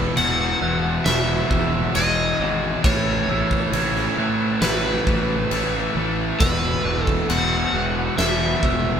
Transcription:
0.00 0.16 E2 medium
0.00 0.16 B2 medium
0.00 0.18 E3 loud
0.00 2.80 G#3 medium
0.00 2.80 B3 medium
0.00 9.00 E4 medium
0.00 0.14 B4 loud
0.00 1.04 B4 medium
0.00 0.17 E6 medium
0.17 0.53 E1 medium
0.17 0.59 E2 medium
0.17 0.60 B2 medium
0.17 0.61 E3 medium
0.17 1.09 F#5 loud
0.17 crash medium
0.60 0.97 E1 medium
0.60 1.05 E2 loud
0.60 1.06 B2 medium
0.60 1.07 E3 loud
0.60 1.51 F#6 medium
1.05 1.41 E1 loud
1.05 1.49 E2 medium
1.05 1.50 B2 loud
1.05 1.52 E3 loud
1.05 2.83 C#5 medium
1.05 1.95 E5 medium
1.05 snare loud
1.05 crash medium
1.50 1.86 E1 medium
1.50 1.94 E2 loud
1.50 1.95 B2 loud
1.50 1.96 E3 loud
1.50 1.95 E6 medium
1.50 kick medium
1.95 2.31 E1 loud
1.95 2.38 E2 medium
1.95 2.39 B2 loud
1.95 2.40 E3 medium
1.95 2.80 D#5 loud
1.95 2.84 G#6 medium
1.95 crash medium
2.39 2.75 G#1 loud
2.39 2.82 E2 medium
2.39 2.82 B2 medium
2.39 2.85 E3 medium
2.84 3.20 A1 loud
2.84 3.28 A2 medium
2.84 3.29 E3 loud
2.84 3.29 A3 medium
2.84 6.37 A3 medium
2.84 6.37 C#4 medium
2.84 9.00 B4 medium
2.84 4.59 C#5 loud
2.84 kick loud
2.84 crash medium
3.28 3.64 A1 medium
3.28 3.73 A2 medium
3.28 3.74 E3 medium
3.28 3.74 A3 medium
3.28 3.73 E6 medium
3.51 kick medium
3.72 4.08 A1 loud
3.72 4.17 A2 medium
3.72 4.18 E3 medium
3.72 4.17 A3 medium
3.72 4.18 G#6 medium
3.72 crash medium
3.96 snare soft
4.17 4.53 A2 medium
4.17 4.61 A2 medium
4.17 4.62 E3 medium
4.17 4.62 A3 loud
4.17 5.07 F#6 medium
4.62 4.97 A1 loud
4.62 5.06 A2 medium
4.62 5.07 E3 loud
4.62 5.07 A3 loud
4.62 5.91 B4 medium
4.62 snare loud
4.62 crash medium
5.07 5.42 A1 medium
5.07 5.51 A2 loud
5.07 5.51 E3 loud
5.07 5.51 A3 medium
5.07 kick medium
5.51 5.87 A1 loud
5.51 5.95 A2 medium
5.51 5.97 E3 medium
5.51 5.96 A3 loud
5.51 crash medium
5.95 6.31 A1 medium
5.95 6.38 A2 medium
5.95 6.40 E3 medium
5.95 6.38 A3 loud
6.40 6.76 E1 loud
6.40 6.83 E2 loud
6.40 6.84 B2 loud
6.40 6.85 E3 loud
6.40 9.00 G#3 medium
6.40 9.00 B3 medium
6.40 7.06 B4 loud
6.40 7.29 E6 medium
6.40 kick loud
6.40 crash medium
6.84 7.20 E1 loud
6.84 7.27 E2 medium
6.84 7.28 B2 medium
6.84 7.29 E3 medium
7.06 7.32 A4 loud
7.06 kick medium
7.28 7.64 E1 loud
7.28 7.72 E2 medium
7.28 7.72 B2 medium
7.28 7.73 E3 loud
7.28 8.18 F#5 loud
7.28 crash medium
7.72 8.08 E1 medium
7.72 8.16 E2 loud
7.72 8.17 B2 medium
7.72 8.18 E3 loud
7.72 8.63 F#6 medium
8.17 8.53 E1 loud
8.17 8.61 E2 medium
8.17 8.62 B2 medium
8.17 8.63 E3 medium
8.17 9.00 E5 loud
8.17 snare loud
8.17 crash medium
8.62 8.98 E1 medium
8.62 9.00 E2 medium
8.62 9.00 B2 loud
8.62 9.00 E3 loud
8.62 9.00 E6 medium
8.62 kick medium

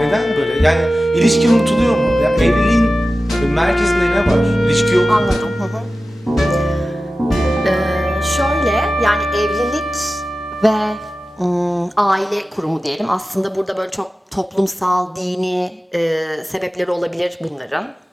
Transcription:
0.00 0.56 A#1 medium
0.00 0.60 F3 soft
0.00 0.60 A#3 soft
0.00 0.60 D4 soft
0.00 0.60 F4 medium
0.00 0.65 A4 medium
0.60 1.73 E2 medium
0.60 brush sweep soft
0.64 1.52 A#4 medium
1.20 2.37 E3 soft
1.20 2.36 A#3 soft
1.20 2.38 D4 soft
1.20 2.38 G4 medium
1.47 2.38 C5 medium
1.47 snare soft
1.47 hi-hat pedal soft
1.78 2.05 D2 medium
2.06 2.35 B1 medium
2.36 4.23 A#1 medium
2.36 4.27 D3 soft
2.36 4.27 A#3 soft
2.36 3.08 D5 medium
2.36 brush sweep soft
2.36 snare soft
2.40 4.29 C4 soft
2.40 4.29 G#4 medium
3.29 4.32 F4 medium
3.29 snare soft
3.29 hi-hat pedal medium
4.26 5.25 A1 medium
4.26 6.38 G3 soft
4.26 6.38 A3 medium
4.26 6.38 A#3 soft
4.26 6.37 C#4 soft
4.26 brush sweep soft
4.26 snare soft
4.31 6.04 A#4 medium
5.30 6.33 A2 medium
5.30 snare soft
5.30 hi-hat pedal soft
6.26 6.77 D2 medium
6.32 6.80 D3 soft
6.37 6.79 D2 medium
6.37 6.83 F3 soft
6.37 6.80 D5 medium
6.37 kick soft
6.37 snare soft
6.44 6.86 E4 soft
6.50 6.89 C5 medium
7.19 11.99 D2 medium
7.26 12.05 D3 soft
7.30 12.06 D2 medium
7.30 12.11 F3 medium
7.30 11.56 D5 medium
7.30 kick soft
7.30 crash soft
7.38 12.17 E4 soft
7.44 12.23 C5 medium
7.49 12.25 E5 soft
7.57 12.30 G5 soft
7.66 12.35 C6 soft
7.75 12.39 E6 soft
7.85 12.44 G6 soft
7.95 12.49 C7 soft
8.08 12.55 E7 soft

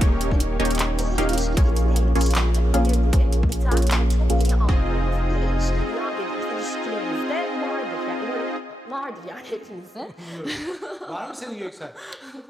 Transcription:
0.01 0.58 D#1 medium
0.01 0.57 A#3 medium
0.01 0.57 C#4 medium
0.01 0.57 D#4 medium
0.01 0.57 G4 medium
0.01 0.57 C#5 loud
0.01 kick loud
0.01 closed hi-hat medium
0.21 closed hi-hat medium
0.31 kick medium
0.40 closed hi-hat medium
0.60 1.16 D#1 medium
0.60 1.16 A#3 medium
0.60 1.16 C#4 medium
0.60 1.16 D#4 medium
0.60 1.16 G4 medium
0.60 1.16 C#5 medium
0.60 closed hi-hat soft
0.65 closed hi-hat medium
0.71 closed hi-hat soft
0.75 closed hi-hat medium
0.79 clap loud
0.79 closed hi-hat medium
0.99 closed hi-hat medium
1.18 1.55 D#1 loud
1.18 1.55 A#3 medium
1.18 1.55 C#4 medium
1.18 1.55 D#4 medium
1.18 1.55 G4 medium
1.18 1.55 F5 medium
1.18 closed hi-hat medium
1.29 closed hi-hat soft
1.33 closed hi-hat medium
1.38 closed hi-hat medium
1.57 2.14 A#1 medium
1.57 2.13 A#3 medium
1.57 2.13 C#4 medium
1.57 2.13 F4 medium
1.57 2.13 G#4 medium
1.57 2.13 C#5 loud
1.57 kick loud
1.57 closed hi-hat medium
1.76 closed hi-hat medium
1.96 closed hi-hat medium
2.15 2.72 A#1 medium
2.15 2.72 A#3 medium
2.15 2.72 C#4 medium
2.15 2.72 F4 medium
2.15 2.72 G#4 medium
2.15 2.72 C#5 medium
2.15 closed hi-hat soft
2.21 closed hi-hat medium
2.26 closed hi-hat soft
2.31 closed hi-hat medium
2.35 clap loud
2.35 closed hi-hat medium
2.54 closed hi-hat medium
2.74 3.11 A#1 medium
2.74 3.11 A#3 medium
2.74 3.11 C#4 medium
2.74 3.11 F4 medium
2.74 3.11 G#4 medium
2.74 3.11 F5 medium
2.74 closed hi-hat medium
2.85 closed hi-hat soft
2.89 closed hi-hat medium
2.93 closed hi-hat medium
3.13 3.70 A#1 medium
3.13 3.69 A#3 medium
3.13 3.69 C#4 medium
3.13 3.69 F4 medium
3.13 3.69 G#4 medium
3.13 3.69 C#5 medium
3.13 kick loud
3.13 closed hi-hat medium
3.33 closed hi-hat medium
3.43 kick medium
3.52 closed hi-hat medium
3.71 4.28 A#1 medium
3.71 4.28 A#3 medium
3.71 4.28 C#4 medium
3.71 4.28 F4 medium
3.71 4.28 G#4 medium
3.71 4.28 C#5 medium
3.71 closed hi-hat soft
3.77 closed hi-hat medium
3.82 closed hi-hat soft
3.87 closed hi-hat medium
3.91 clap loud
3.91 closed hi-hat medium
4.10 closed hi-hat medium
4.30 4.67 A#1 loud
4.30 4.67 A#3 medium
4.30 4.67 C#4 medium
4.30 4.67 F4 medium
4.30 4.67 G#4 medium
4.30 4.67 F5 medium
4.30 closed hi-hat medium
4.41 closed hi-hat soft
4.45 closed hi-hat medium
4.49 closed hi-hat medium
4.69 5.82 F1 medium
4.69 8.56 C4 medium
4.69 8.56 D#4 medium
4.69 8.56 F4 medium
4.69 8.56 G#4 medium
4.69 8.56 D#5 medium
4.69 kick loud

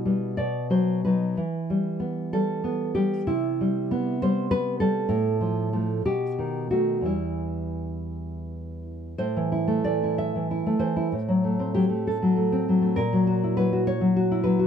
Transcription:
0.00 0.35 B2 soft
0.00 0.34 E4 medium
0.05 0.35 G3 soft
0.05 0.35 B3 soft
0.37 1.35 B2 soft
0.37 0.70 D5 medium
0.70 1.04 F#3 soft
0.70 1.03 C5 medium
1.05 1.35 F#3 soft
1.05 1.35 D#4 soft
1.05 2.29 B4 medium
1.37 3.25 E3 soft
1.70 2.32 G3 soft
2.00 2.63 B3 soft
2.33 2.94 G3 soft
2.33 2.94 A4 medium
2.64 3.27 B3 soft
2.95 3.28 G3 soft
2.95 3.27 G4 medium
3.27 5.05 C3 medium
3.27 4.17 E4 medium
3.61 4.21 G3 soft
3.91 4.50 B3 medium
4.22 4.80 G3 soft
4.22 4.50 C5 medium
4.51 5.11 B3 medium
4.51 4.79 B4 medium
4.80 5.11 G3 soft
4.80 6.01 A4 medium
5.09 6.01 A2 medium
5.41 5.72 F3 medium
5.73 6.02 F3 soft
5.73 6.02 A3 medium
6.05 7.04 B2 medium
6.05 6.69 G4 medium
6.39 6.70 D#3 soft
6.71 7.02 D#3 soft
6.71 7.03 A3 soft
6.71 7.05 F#4 medium
7.01 9.14 E2 soft
7.01 9.15 E3 soft
7.01 9.15 G3 soft
7.06 8.82 E4 medium
9.18 10.66 A2 medium
9.18 9.83 C5 medium
9.37 9.85 E3 soft
9.52 10.02 E4 soft
9.68 10.65 A3 soft
9.84 10.34 E3 soft
9.84 10.16 D5 medium
10.03 10.50 E4 soft
10.18 10.79 E5 medium
10.35 10.78 E3 soft
10.51 10.95 E4 soft
10.66 11.12 A3 soft
10.79 11.12 E3 soft
10.79 11.71 C5 medium
10.96 11.13 E4 medium
11.12 12.95 A2 medium
11.29 11.74 F#3 soft
11.44 11.75 A3 soft
11.59 12.36 C4 soft
11.74 11.89 F#3 soft
11.74 12.05 G4 medium
11.89 12.22 A3 soft
12.07 12.96 A4 medium
12.22 12.67 F#3 soft
12.37 12.81 A3 soft
12.52 12.99 C4 soft
12.69 12.99 F#3 soft
12.82 12.98 A3 medium
12.96 14.67 A#2 medium
12.96 13.54 A#4 medium
13.13 13.56 F#3 soft
13.27 13.71 F#4 medium
13.44 14.30 E4 medium
13.57 14.00 F#3 medium
13.57 13.85 B4 medium
13.73 14.15 F#4 soft
13.87 14.43 C#5 medium
14.01 14.44 F#3 soft
14.16 14.58 F#4 medium
14.31 14.67 E4 medium
14.44 14.67 F#3 soft
14.44 14.67 B4 medium
14.59 14.67 F#4 medium

